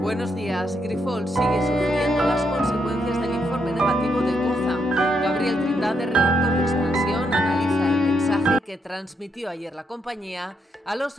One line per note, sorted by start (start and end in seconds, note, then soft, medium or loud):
0.00 0.46 F#2 medium
0.00 0.66 F#3 medium
0.00 0.89 B4 medium
0.00 0.89 D5 medium
0.00 0.92 F#5 medium
0.47 0.90 F#3 soft
0.47 0.90 A#3 soft
0.47 0.91 C#4 soft
0.93 1.35 F#3 soft
0.93 1.34 A#3 soft
0.93 1.35 C#4 soft
1.36 2.58 B1 medium
1.36 2.65 D4 medium
1.36 2.17 B4 medium
1.36 2.17 F#5 medium
1.36 2.20 B5 medium
1.59 1.93 D4 medium
1.80 2.13 F#4 soft
2.00 2.33 D4 medium
2.19 2.54 F#3 medium
2.19 2.59 E5 medium
2.19 2.61 E6 medium
2.40 2.62 D4 soft
2.59 3.77 C#2 medium
2.59 3.77 D#5 medium
2.59 3.81 D#6 medium
2.63 3.82 A#3 medium
2.80 3.14 E4 soft
3.02 3.34 A#3 medium
3.22 3.54 E4 medium
3.42 3.74 E3 soft
3.61 3.81 E4 medium
3.80 6.12 D2 medium
3.80 5.00 B3 medium
3.80 4.87 D5 medium
3.80 4.87 B5 medium
3.80 4.91 D6 medium
4.01 4.32 D4 medium
4.20 4.52 F#4 medium
4.39 4.71 D4 medium
4.58 4.90 F#3 soft
4.78 5.10 D4 soft
4.91 4.98 G6 medium
4.97 5.41 D4 medium
4.97 5.30 F#4 medium
4.97 6.13 F#5 medium
4.97 6.12 D6 medium
4.97 6.16 F#6 medium
5.18 5.50 D4 soft
5.39 5.70 F#3 medium
5.39 5.80 C#4 medium
5.57 5.89 D4 soft
5.78 7.34 B3 medium
5.78 6.09 F#4 medium
5.97 6.17 D4 medium
6.15 7.29 E1 medium
6.15 7.29 E2 medium
6.15 6.91 G5 medium
6.15 6.91 E6 medium
6.15 6.94 G6 loud
6.37 6.68 D4 soft
6.57 6.88 G4 medium
6.76 7.07 D4 medium
6.94 7.25 G3 medium
6.94 7.30 B5 medium
6.94 7.32 B6 loud
7.15 7.34 D4 soft
7.32 8.43 F#2 medium
7.32 8.44 C#4 medium
7.32 8.42 A5 medium
7.32 8.43 F#6 medium
7.32 8.46 A6 loud
7.53 7.82 D#4 soft
7.70 8.00 F#4 medium
7.90 8.20 D#4 medium
8.09 8.39 F#3 soft
8.28 8.46 D#4 medium
8.45 8.59 G1 medium
8.45 8.59 G2 medium
8.45 8.59 B3 medium
8.45 8.59 G5 medium
8.45 8.59 E6 medium
8.45 8.59 G6 loud